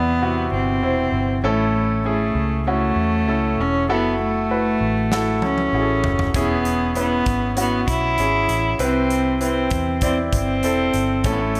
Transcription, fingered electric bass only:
0.00 0.48 E2 medium
0.52 0.82 G1 medium
0.82 1.11 E1 medium
1.12 1.41 G1 medium
1.43 2.31 A1 medium
2.35 2.93 C#2 medium
2.96 3.27 E2 medium
3.27 3.56 C#2 medium
3.58 3.88 E1 medium
3.88 4.76 F#1 medium
4.81 5.42 A1 medium
5.42 5.71 C#2 medium
5.73 6.01 A1 medium
6.03 6.32 F#1 medium
6.34 7.22 E1 medium
7.26 7.84 G#1 medium
7.88 8.16 B1 medium
8.18 8.47 G#1 medium
8.48 8.77 A1 medium
8.79 9.67 C2 medium
9.71 10.29 E2 medium
10.33 10.63 G1 medium
10.63 10.92 E1 medium
10.94 11.22 G1 medium
11.25 11.60 A1 medium

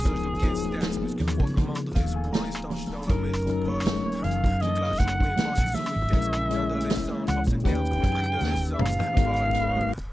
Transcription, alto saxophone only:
0.00 1.20 G#4 medium
3.10 3.70 A#4 medium
3.69 4.25 C#5 medium
4.23 4.63 F5 medium
4.61 5.00 D#5 loud
4.99 5.76 F#5 loud
5.74 7.27 E5 loud
7.28 7.44 F#5 medium
7.65 8.69 G5 loud
8.74 8.82 E5 medium
8.81 9.93 F5 loud

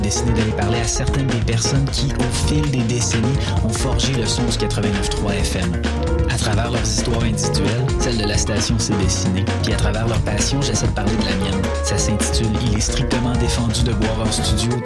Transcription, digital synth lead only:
0.28 0.42 A#4 medium
0.62 0.96 F4 medium
2.44 2.51 A#4 medium
2.55 2.62 A#4 medium
3.24 3.31 G#4 medium
3.35 3.42 G#4 medium
4.25 4.33 A#4 medium
4.38 4.45 A#4 medium
4.83 5.46 G#4 loud
6.08 6.15 A#4 medium
6.20 6.26 A#4 medium
7.56 7.69 A#4 medium
7.89 8.24 F4 medium
9.71 9.78 A#4 medium
9.83 9.90 A#4 medium
10.51 10.58 G#4 medium
10.62 10.69 G#4 medium
11.53 11.60 A#4 medium
11.65 11.72 A#4 medium
12.10 12.74 G#4 loud
13.35 13.42 A#4 medium
13.47 13.54 A#4 medium

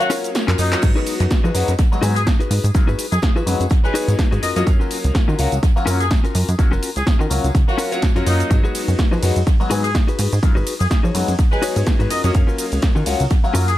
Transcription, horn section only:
0.00 0.11 F#4 loud
0.59 0.88 D#4 medium
2.16 2.26 G#4 loud
3.12 3.19 G#4 medium
3.22 3.31 G#4 medium
3.85 3.95 B4 medium
4.43 4.51 D#5 medium
4.56 4.63 D#5 medium
6.00 6.11 G#4 loud
6.96 7.03 G#4 medium
7.07 7.15 G#4 medium
7.69 7.79 F#4 medium
8.27 8.56 D#4 medium
9.84 9.94 G#4 medium
10.80 10.87 G#4 medium
10.91 10.99 G#4 medium
11.52 11.62 B4 medium
12.11 12.19 D#5 medium
12.25 12.31 D#5 medium
13.68 13.78 G#4 loud

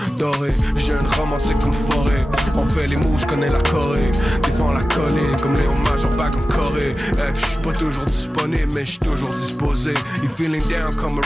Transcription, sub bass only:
0.60 0.96 A#1 medium
1.01 1.10 A#1 medium
1.38 1.74 A#1 medium
1.91 2.27 G#1 medium
2.33 2.66 A#1 medium
2.70 3.06 D#2 medium
3.11 3.20 D#2 medium
3.48 3.85 D#2 medium
4.01 4.38 C#2 medium
4.43 4.76 D#2 medium
4.80 5.17 A#1 medium
5.23 5.31 A#1 medium
5.59 5.96 A#1 medium
6.12 6.48 G#1 medium
6.53 6.87 A#1 medium
6.91 7.27 F1 medium
7.32 7.41 F1 medium
7.69 8.06 F1 medium
8.22 8.58 D#1 loud
8.63 8.97 F1 medium

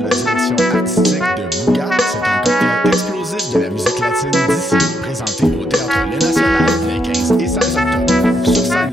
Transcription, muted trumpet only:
0.26 0.32 A4 medium
0.35 0.45 A4 medium
0.59 0.68 E4 medium
0.74 0.79 E4 medium
1.21 1.32 F#4 medium
1.91 1.96 F#4 medium
1.99 2.09 F#4 medium
2.22 2.39 F#4 medium
2.46 2.93 C#4 medium
4.02 4.07 A4 medium
4.10 4.20 A4 medium
4.33 4.43 E4 medium
4.48 4.54 E4 medium
4.72 4.84 C#4 medium
5.89 6.01 C#4 medium
6.36 6.74 C#4 loud
7.77 7.82 A4 medium
7.85 7.95 A4 medium
8.09 8.18 E4 medium
8.24 8.29 E4 medium
8.71 8.82 F#4 medium

